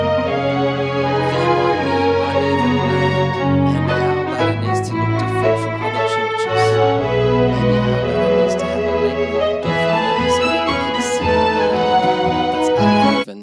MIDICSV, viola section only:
0, 0, Header, 1, 2, 480
1, 0, Start_track
1, 0, Key_signature, 6, "major"
1, 0, Tempo, 515464
1, 248, Time_signature, 3, 2, 24, 8
1, 3126, Key_signature, 4, "major"
1, 4568, Tempo, 527241
1, 8888, Tempo, 519031
1, 12216, End_track
2, 0, Start_track
2, 0, Title_t, "Viola section"
2, 0, Program_c, 0, 48
2, 0, Note_on_c, 0, 70, 40
2, 250, Note_off_c, 0, 70, 0
2, 269, Note_on_c, 0, 68, 40
2, 1198, Note_off_c, 0, 68, 0
2, 1219, Note_on_c, 0, 68, 42
2, 1684, Note_off_c, 0, 68, 0
2, 1693, Note_on_c, 0, 70, 47
2, 1930, Note_off_c, 0, 70, 0
2, 1941, Note_on_c, 0, 70, 46
2, 2016, Note_off_c, 0, 70, 0
2, 2183, Note_on_c, 0, 68, 46
2, 2644, Note_off_c, 0, 68, 0
2, 2663, Note_on_c, 0, 66, 45
2, 3134, Note_off_c, 0, 66, 0
2, 3620, Note_on_c, 0, 71, 46
2, 3695, Note_off_c, 0, 71, 0
2, 4089, Note_on_c, 0, 71, 46
2, 4164, Note_off_c, 0, 71, 0
2, 5048, Note_on_c, 0, 69, 48
2, 5121, Note_off_c, 0, 69, 0
2, 5522, Note_on_c, 0, 69, 46
2, 5595, Note_off_c, 0, 69, 0
2, 5996, Note_on_c, 0, 69, 55
2, 6436, Note_off_c, 0, 69, 0
2, 6477, Note_on_c, 0, 68, 48
2, 6942, Note_off_c, 0, 68, 0
2, 6954, Note_on_c, 0, 66, 42
2, 7425, Note_off_c, 0, 66, 0
2, 7430, Note_on_c, 0, 68, 43
2, 7896, Note_off_c, 0, 68, 0
2, 7907, Note_on_c, 0, 68, 42
2, 8681, Note_off_c, 0, 68, 0
2, 8884, Note_on_c, 0, 52, 50
2, 9109, Note_off_c, 0, 52, 0
2, 9126, Note_on_c, 0, 57, 48
2, 9366, Note_off_c, 0, 57, 0
2, 9371, Note_on_c, 0, 59, 46
2, 9609, Note_off_c, 0, 59, 0
2, 9611, Note_on_c, 0, 64, 54
2, 9851, Note_off_c, 0, 64, 0
2, 9858, Note_on_c, 0, 61, 56
2, 9932, Note_off_c, 0, 61, 0
2, 10107, Note_on_c, 0, 59, 45
2, 10181, Note_off_c, 0, 59, 0
2, 10340, Note_on_c, 0, 57, 55
2, 10688, Note_off_c, 0, 57, 0
2, 10694, Note_on_c, 0, 56, 50
2, 10813, Note_off_c, 0, 56, 0
2, 10820, Note_on_c, 0, 54, 49
2, 11534, Note_off_c, 0, 54, 0
2, 11785, Note_on_c, 0, 56, 59
2, 12000, Note_off_c, 0, 56, 0
2, 12010, Note_on_c, 0, 61, 53
2, 12216, Note_off_c, 0, 61, 0
2, 12216, End_track
0, 0, End_of_file